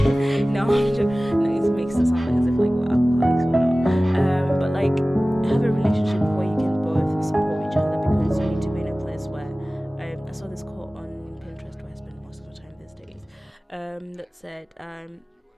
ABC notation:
X:1
M:6/8
L:1/8
Q:3/8=57
K:C#m
V:1 name="Upright piano" clef=bass
C, G, G G, E G, | E,, B,, G, B,, [E,f] [B,,e] | F,, C, C C, A, C, | G,, D, ^B, D, [G,g] [D,d] |
[C,,G,,E,DGc]6- | [C,,G,,E,DGc]6 |]